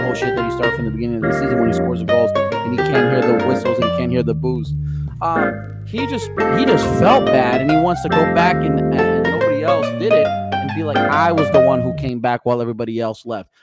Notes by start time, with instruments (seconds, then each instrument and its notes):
Already playing: tonewheel organ A#1 G3 A#3 C#4 D#4 F4, hollow-body jazz guitar A#4
0.22 hollow-body jazz guitar G4
0.33 tonewheel organ C2
0.37 hollow-body jazz guitar F4
0.63 hollow-body jazz guitar A#4
0.78 tonewheel organ C#2
1.05 tonewheel organ C#2
1.21 tonewheel organ D#2 G3 A#3 C#4 D#4 F4
1.36 tonewheel organ C#2
1.51 tonewheel organ A#1
1.64 tonewheel organ F2
2.07 tonewheel organ G2, hollow-body jazz guitar D#5
2.35 hollow-body jazz guitar C#5
2.50 tonewheel organ A2, hollow-body jazz guitar A#4
2.65 tonewheel organ G2
2.77 tonewheel organ D#2, hollow-body jazz guitar G4
2.93 tonewheel organ A#2 G#3 A#3 C4 D4 F4, hollow-body jazz guitar G#4
3.22 hollow-body jazz guitar A4
3.36 tonewheel organ G2, hollow-body jazz guitar A#4
3.64 tonewheel organ G2, hollow-body jazz guitar C5
3.78 tonewheel organ F2, hollow-body jazz guitar D5
4.21 tonewheel organ D#2
4.65 tonewheel organ D2
5.08 tonewheel organ A#1
5.35 tonewheel organ G#3 A#3 C4 D4 F4
5.50 tonewheel organ G#1
5.93 tonewheel organ G1
5.98 hollow-body jazz guitar A#4
6.24 hollow-body jazz guitar G#4
6.36 tonewheel organ F1 G3 A3 C4 D#4 F4, hollow-body jazz guitar A4
6.67 hollow-body jazz guitar A#4
6.79 tonewheel organ A1, hollow-body jazz guitar C5
7.09 hollow-body jazz guitar D5
7.22 tonewheel organ A1
7.27 hollow-body jazz guitar D#5
7.53 hollow-body jazz guitar E5
7.65 tonewheel organ C2, hollow-body jazz guitar F5
7.96 hollow-body jazz guitar G5
8.07 tonewheel organ F2 G3 A3 C4 D#4 F4
8.12 hollow-body jazz guitar A5
8.39 hollow-body jazz guitar F5
8.50 tonewheel organ D#2
8.93 tonewheel organ F2
8.98 hollow-body jazz guitar A4
9.25 hollow-body jazz guitar A#4
9.36 tonewheel organ A2
9.41 hollow-body jazz guitar C5
9.68 hollow-body jazz guitar C#5
9.79 tonewheel organ A#2, hollow-body jazz guitar D5
10.11 hollow-body jazz guitar D#5
10.21 tonewheel organ G2, hollow-body jazz guitar F5
10.52 hollow-body jazz guitar G5
10.65 tonewheel organ G#2, hollow-body jazz guitar G#5
10.94 tonewheel organ G#3 A#3 C4 D4 F4, hollow-body jazz guitar G5
11.09 tonewheel organ G2, hollow-body jazz guitar F5
11.38 hollow-body jazz guitar D5
11.52 tonewheel organ F2, hollow-body jazz guitar D#5
11.95 tonewheel organ D2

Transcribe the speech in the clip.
whole shit that he started from the beginning of the season when he scores the goals and he can't hear the whistles and he can't hear the boos. Um, he just he just felt bad and he wants to go back and and nobody else did it and be like I was the one who came back while everybody else left.